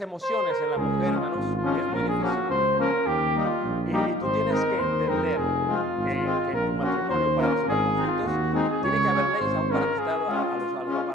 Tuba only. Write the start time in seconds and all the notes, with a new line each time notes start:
0.77 C#2
1.34 G#1
1.93 A#1
2.50 C#2
3.06 D#2
3.64 A#1
4.21 G#1
4.80 D#2
5.10 F2
5.37 F1
5.96 G#1
6.53 A#1
7.11 D#2
7.67 G#1
8.24 D#2
8.82 C#2
9.41 G#1